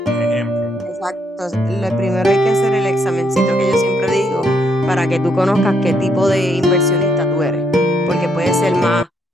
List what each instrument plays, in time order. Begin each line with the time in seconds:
Already playing: steel-string acoustic guitar F3
0.06 steel-string acoustic guitar A#2 D4
0.80 muted steel-string acoustic guitar stroke
1.53 steel-string acoustic guitar A2
1.90 steel-string acoustic guitar A#2
2.25 steel-string acoustic guitar C3 G4
3.36 steel-string acoustic guitar G3 C5
3.73 steel-string acoustic guitar A#4
4.08 steel-string acoustic guitar A4
4.43 steel-string acoustic guitar C3 G4
4.83 steel-string acoustic guitar D#4
5.55 steel-string acoustic guitar G3 D#4
5.91 steel-string acoustic guitar A#2
6.28 steel-string acoustic guitar C3
6.63 steel-string acoustic guitar D3 F4
7.01 steel-string acoustic guitar D4
7.73 steel-string acoustic guitar F3 A#4
8.09 steel-string acoustic guitar D3 A4
8.46 steel-string acoustic guitar C3 A4
8.74 steel-string acoustic guitar A4
8.82 steel-string acoustic guitar A#2 A#4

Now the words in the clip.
Ejemplo. Exacto. Lo primero hay que hacer el examencito que yo siempre digo para que tú conozcas qué tipo de inversionista tú eres, porque puede ser más